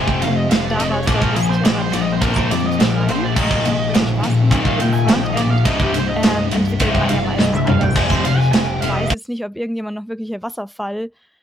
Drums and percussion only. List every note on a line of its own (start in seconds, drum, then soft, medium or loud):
0.08 kick medium
0.22 ride medium
0.51 snare loud
0.51 ride loud
0.80 ride medium
1.07 kick loud
1.07 ride loud
1.22 kick medium
1.36 ride medium
1.65 snare loud
1.65 ride loud
1.93 ride medium
2.21 kick loud
2.21 ride loud
2.36 kick medium
2.51 ride medium
2.80 snare loud
2.80 ride loud
3.09 ride medium
3.36 kick loud
3.36 crash loud
3.51 kick medium
3.65 ride medium
3.94 snare loud
3.94 ride loud
4.23 ride medium
4.51 kick loud
4.51 ride loud
4.65 kick medium
4.80 ride medium
5.08 snare loud
5.08 ride loud
5.37 ride medium
5.65 kick loud
5.65 ride loud
5.80 kick medium
5.94 ride medium
6.23 snare loud
6.23 ride loud
6.51 ride medium
6.80 kick loud
6.80 ride loud
6.95 kick medium
7.09 ride medium
7.39 snare medium
7.53 high tom medium
7.67 mid tom medium
7.81 floor tom medium
7.96 kick loud
7.96 crash loud
8.10 kick medium
8.25 ride medium
8.53 snare loud
8.53 ride loud
8.82 ride medium
9.10 kick loud
9.10 ride loud